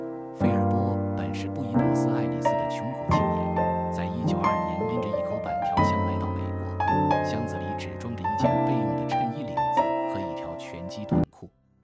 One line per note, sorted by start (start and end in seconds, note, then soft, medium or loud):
0.00 0.41 C3 medium
0.00 0.47 E3 medium
0.00 0.42 A#3 soft
0.00 0.42 C4 soft
0.00 0.45 D4 soft
0.00 0.43 E4 soft
0.00 0.40 A#4 medium
0.00 0.40 E5 medium
0.40 1.76 G2 soft
0.40 1.76 G3 soft
0.40 1.74 A#3 soft
0.45 1.78 F4 medium
1.74 3.12 C3 medium
1.74 3.13 A#3 medium
1.74 3.14 D4 medium
1.79 3.15 E4 medium
2.45 3.10 D5 medium
2.45 3.10 E5 medium
2.45 3.10 A#5 medium
3.09 5.78 F2 soft
3.09 3.55 A5 medium
3.09 3.55 C6 medium
3.13 4.23 D#3 soft
3.13 5.79 A3 soft
3.13 3.56 D#5 medium
3.20 5.84 G4 medium
3.56 4.88 C5 medium
3.56 4.45 D#5 medium
3.56 4.20 A5 medium
4.24 5.77 D#3 soft
4.24 5.81 G3 soft
4.24 5.82 F4 soft
4.44 5.29 D#5 medium
4.44 5.76 A5 medium
4.44 5.53 C6 medium
4.81 5.02 A4 soft
4.97 5.21 C5 soft
5.13 5.45 D5 soft
5.30 5.59 D#5 soft
5.46 5.67 F5 medium
5.62 5.86 G5 medium
5.77 8.43 F#2 soft
5.77 8.44 D#3 soft
5.77 8.45 A3 soft
5.77 7.08 D#5 medium
5.77 6.41 B5 loud
5.81 6.89 C4 soft
6.80 6.90 G#5 medium
6.88 8.44 F#3 soft
6.88 8.45 C4 soft
6.88 7.12 A5 medium
6.92 8.46 D3 soft
7.11 8.41 C5 medium
7.11 8.41 D#5 medium
7.11 7.74 G#5 medium
8.24 8.44 A5 medium
8.40 11.09 C3 medium
8.40 11.11 A#3 soft
8.44 11.11 D4 soft
8.44 9.74 D5 medium
8.44 9.74 E5 medium
8.44 9.14 A5 medium
8.50 9.79 E4 medium
9.12 9.22 G5 medium
9.57 9.77 A5 medium
9.77 11.11 C4 soft
9.77 11.13 E4 soft
9.77 11.08 D5 medium
9.77 11.08 E5 medium
9.77 10.40 A#5 medium
11.11 11.24 E2 medium
11.11 11.24 A#2 soft
11.11 11.24 G3 soft
11.11 11.24 D4 medium